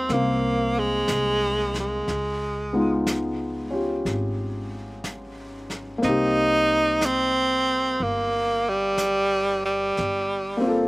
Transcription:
Already playing: A#3 C4 D#4 G4
0.09 C2 A#3, brush sweep, snare
0.14 C4
0.79 G#3
1.08 C2, brush sweep, snare, hi-hat pedal
1.74 snare
1.80 G#3
2.08 C#2, brush sweep, snare
2.73 G#3 B3 D#4 F4
3.07 brush sweep, snare, hi-hat pedal
3.71 C#4 F4 G4
4.05 G#1, brush sweep, snare
5.04 brush sweep, snare, hi-hat pedal
5.70 snare
5.98 A#3 C4
6.02 C2 D#4, brush sweep, snare
6.09 G4
7.01 brush sweep, snare, hi-hat pedal
7.06 C4
7.99 G1 A#3, brush sweep
8.69 G3
8.98 brush sweep, snare, hi-hat pedal
9.65 G3
9.97 G1, brush sweep, snare
10.57 A#3 C4
10.64 F4
10.68 A4

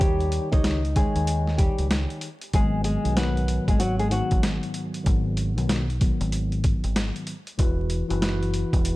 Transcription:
Already playing: D#2
0.00 D#3 G3 D#4 G4 C#5, kick, closed hi-hat
0.20 closed hi-hat
0.32 closed hi-hat
0.51 C#2 D#3 D#4 G4 C#5 D#5, kick, closed hi-hat
0.64 snare, closed hi-hat
0.85 closed hi-hat
0.95 D#3 G#3 D#4 G#4 C#5 G5, kick, closed hi-hat
1.16 D#2, closed hi-hat
1.27 closed hi-hat
1.47 snare
1.58 G3 G4, kick, closed hi-hat
1.78 C#2, closed hi-hat
1.91 snare, closed hi-hat
2.10 closed hi-hat
2.21 closed hi-hat
2.41 closed hi-hat
2.53 G#1 G#2 D#3 F#3 G#3 B3 G#4, kick, closed hi-hat
2.84 G#3 G#4, closed hi-hat
3.03 B1 G#2 D#3 F#3 B3, closed hi-hat
3.14 G#2 D#3 F#3 B3 B4, snare, closed hi-hat
3.37 closed hi-hat
3.48 closed hi-hat
3.68 G#1 G#3 G#4, kick, closed hi-hat
3.79 F#3 F#4, closed hi-hat
3.99 G#3 G#4, closed hi-hat
4.09 G#2 D#3 F#3 B3 F#4, closed hi-hat
4.31 G#1, kick, closed hi-hat
4.43 snare, closed hi-hat
4.63 closed hi-hat
4.74 closed hi-hat
4.94 closed hi-hat
5.03 G#1 G#2 D#3 F#3 B3, kick, closed hi-hat
5.37 closed hi-hat
5.56 B1 G#2 D#3 F#3 B3, closed hi-hat
5.69 snare, closed hi-hat
5.90 closed hi-hat
6.00 G#2 D#3 F#3 B3, kick, closed hi-hat
6.21 G#1, closed hi-hat
6.32 closed hi-hat
6.52 closed hi-hat
6.64 kick, closed hi-hat
6.84 G#1, closed hi-hat
6.96 snare, closed hi-hat
7.16 closed hi-hat
7.27 closed hi-hat
7.47 closed hi-hat
7.58 E1 E3 E4 F#4 B4, kick, closed hi-hat
7.90 closed hi-hat
8.08 F#1 E3 E4 F#4 B4, closed hi-hat
8.21 E3 E4 F#4 B4, snare, closed hi-hat
8.43 closed hi-hat
8.54 closed hi-hat
8.73 E1, kick, closed hi-hat
8.85 closed hi-hat

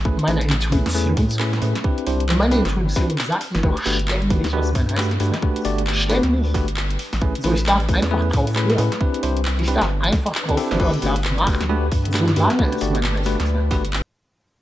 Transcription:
Already playing: C#4
0.05 A1 A3 C#4 E4 G#4 B4, kick
0.19 closed hi-hat
0.28 A1 A3 C#4 E4 G#4 B4, open hi-hat
0.41 closed hi-hat
0.50 clap
0.55 F#4
0.64 closed hi-hat
0.72 A3 C#4 E4 G#4 B4, kick, open hi-hat
0.86 E2, snare, closed hi-hat
0.95 A3 C#4 E4 G#4 B4
1.17 A2, kick, open hi-hat
1.31 closed hi-hat
1.39 A3 C#4 E4 G#4 B4, clap
1.53 snare, closed hi-hat
1.62 A2 A3 C#4 E4 G#4 B4, open hi-hat
1.75 snare, closed hi-hat
1.84 C4 D4 E4 G4 B4, kick
1.98 closed hi-hat
2.07 C2 C4 D4 E4 G4 C5, open hi-hat
2.20 closed hi-hat
2.29 clap
2.43 G4, closed hi-hat
2.51 C4 D4 E4 G4 B4, open hi-hat
2.65 G1 B4, snare, closed hi-hat
2.96 C4 D4 E4 G4 B4, kick, snare, open hi-hat
3.10 closed hi-hat
3.18 clap
3.32 closed hi-hat
3.41 open hi-hat
3.55 G1, snare, open hi-hat
3.63 G1 A3 D4 F#4 G4 B4, kick
3.77 closed hi-hat
3.86 G1 A3 D4 F#4 G4 B4, open hi-hat
3.99 closed hi-hat
4.08 clap
4.22 closed hi-hat
4.30 A3 D4 F#4 G4 B4, kick, open hi-hat
4.44 D2, snare, closed hi-hat
4.53 A3 D4 F#4 G4 B4
4.75 G2, kick, open hi-hat
4.89 closed hi-hat
4.98 A3 D4 F#4 G4 B4, clap
5.11 snare, closed hi-hat
5.20 G2 A3 D4 F#4 G4 B4, open hi-hat
5.34 snare, closed hi-hat
5.42 A3 D4 F#4 G4 B4, kick
5.56 closed hi-hat
5.65 G1 A3 D4 F#4 G4 D5, open hi-hat
5.78 closed hi-hat
5.87 clap
6.01 closed hi-hat
6.10 A3 D4 F#4 G4 B4, open hi-hat
6.23 D2, snare, closed hi-hat
6.54 G1 A3 D4 F#4 G4 B4, kick, snare, open hi-hat
6.68 closed hi-hat
6.77 clap
6.90 closed hi-hat
6.99 C#4, open hi-hat
7.13 A1, snare, open hi-hat
7.22 A1 A3 C#4 E4 G#4 B4, kick
7.35 closed hi-hat
7.44 A1 A3 C#4 E4 G#4 B4, open hi-hat
7.58 closed hi-hat
7.66 clap
7.73 F#4
7.80 closed hi-hat
7.89 A3 C#4 E4 G#4 B4, kick, open hi-hat
8.02 E2, snare, closed hi-hat
8.11 A3 C#4 E4 G#4 B4
8.33 A2, kick, open hi-hat
8.47 closed hi-hat
8.56 A3 C#4 E4 G#4 B4, clap
8.70 snare, closed hi-hat
8.78 A2 A3 C#4 E4 G#4 B4, open hi-hat
8.92 snare, closed hi-hat
9.01 C4 D4 E4 G4 B4, kick
9.14 closed hi-hat
9.23 C2 C4 D4 E4 G4 C5, open hi-hat
9.37 closed hi-hat
9.45 clap
9.59 closed hi-hat
9.63 G4
9.68 C4 D4 E4 G4 B4, open hi-hat
9.81 G1, snare, closed hi-hat
10.04 closed hi-hat
10.12 kick, snare, open hi-hat
10.26 closed hi-hat
10.35 clap
10.49 C4 D4 E4 G4 B4, kick, closed hi-hat
10.57 C4 D4 E4 G4 A4, open hi-hat
10.71 G1 C4 D4 E4 G4 B4, snare, open hi-hat
10.80 G1 A3 D4 F#4 G4 B4, kick, crash
10.94 closed hi-hat
11.02 G1 A3 D4 F#4 G4 B4, open hi-hat
11.16 closed hi-hat
11.24 clap
11.38 closed hi-hat
11.47 A3 D4 F#4 G4 B4, kick, open hi-hat
11.61 D2, snare, closed hi-hat
11.69 A3 D4 F#4 G4 B4
11.92 G2, kick, open hi-hat
12.05 closed hi-hat
12.14 A3 D4 F#4 G4 B4, clap
12.28 snare, closed hi-hat
12.36 G2 A3 D4 F#4 G4 B4, open hi-hat
12.50 snare, closed hi-hat
12.59 A3 D4 F#4 G4 B4, kick
12.72 closed hi-hat
12.81 G1 A3 D4 F#4 G4 D5, open hi-hat
12.95 closed hi-hat
13.03 clap
13.17 closed hi-hat
13.26 A3 D4 F#4 G4 B4, open hi-hat
13.40 D2, snare, closed hi-hat
13.71 G1 A3 D4 F#4 G4 B4, kick, snare, open hi-hat
13.85 closed hi-hat
13.93 clap

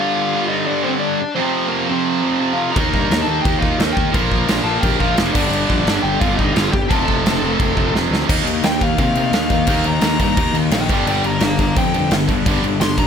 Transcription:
Already playing: G2 D3 G3
0.00 F4 F5
0.34 G2 D3 G3
0.48 D#5
0.52 D#4
0.66 G2 D3 D4 D5
0.70 G3
0.83 D3 G3 C5
0.87 G2 C4
1.00 D4 D5
1.34 F2 C3 C4 C5
1.39 C3 F3
1.69 A#4
1.73 A#3
1.86 F3 C4 C5
1.91 F2 C3
2.22 F2 C3 F3
2.39 F2 C3 F3
2.53 F5
2.58 F4
2.71 D#3 A#5
2.76 D#2 A#3 D#4 A#4, kick, crash
2.94 G2, kick
3.10 D#2, snare, crash
3.22 A5
3.27 D#2 D#3 A#3 D#4 A4
3.41 G4 G5
3.45 D#2, kick, crash
3.59 D#2 A#3 D#4 F4 F5, kick
3.64 D#3
3.78 D#2 D#3 A#3 D#4, snare, crash
3.93 G5, kick
3.97 D#2 G4
4.08 A#5
4.13 A#1 A#2 F3 A#3 A#4, kick, crash
4.17 A#3
4.32 A#1, kick
4.47 A#1, snare, crash
4.64 A#1 F3 A#3 A4 A5
4.69 A#2
4.80 A#1 G4 G5, kick, crash
4.99 A#1 A#2 F3 A#3 F4 F5, kick
5.16 F1 A#2 F3 A#3, snare, crash
5.33 G1 G2 D3 G3 D4 D5, kick, crash
5.38 G3
5.50 G1, crash
5.70 A#1, kick
5.85 G1 G2 D3 G3, snare, crash
6.03 G1 G4 G5
6.20 G1 G2 D3 G3 F4 F5, kick, crash
6.36 G1 G2 D3 G3 D#4 D#5, kick
6.53 G1 F4 F5, snare, crash
6.71 G1 G4 G5, kick
6.88 F1 F2 C3 F3 A4 A5, kick, crash
7.08 F1, kick
7.24 F1, snare, crash
7.41 F1 C3 F3
7.45 F2
7.60 F1, kick, crash
7.75 F1 F2 C3 F3, kick
7.92 F1 F2 C3 F3, snare
8.10 D2, snare
8.26 D#2 D#3 A#3 D#4, kick, crash
8.44 D#2 D#3 A#3, crash
8.63 D#2 D#3 A#3 G5, snare, crash
8.81 D#3 A#3 F5, kick, crash
8.98 C3 D#3 A#3 F5, kick, crash
9.15 D#3 A#3, crash
9.31 D#2 D#3 A#3, snare, crash
9.50 D#2 D#3 A#3 F5, kick, crash
9.66 D#2 D#3 A#3 D#4, kick, crash
9.84 D#2 D#3 A#3 A#5, crash
10.01 D#2 D#3 A#3, snare, crash
10.19 G2 D#3 A#3 A#5, kick, crash
10.37 D#2 D#3 A#3, kick, crash
10.53 D#2 D#3 A#3, crash
10.71 A#1 D#3 A#3 D#5 G5, snare, crash
10.88 G1 G2 D3 G3, kick, crash
10.93 D5 G5
11.06 G1 G2 D3 G3 D5 G5, crash
11.23 G1 G2 D3 F5 A#5, crash
11.40 G1 G2 D3 F5, snare, crash
11.44 A#5
11.59 G2 D3 F5 A#5, kick, crash
11.76 F2 G2 D3 G5, kick, crash
11.94 G2 D3, crash
12.10 G1 G2 D3, snare, crash
12.27 G1 G2 D3 G3, kick, crash
12.31 D3
12.46 G1 G2 D3 G3, kick, crash
12.62 G1 G2 D3, crash
12.80 G1 G2 D3 C6, snare, crash
12.97 A#1 G2 D3 A#5, kick, crash

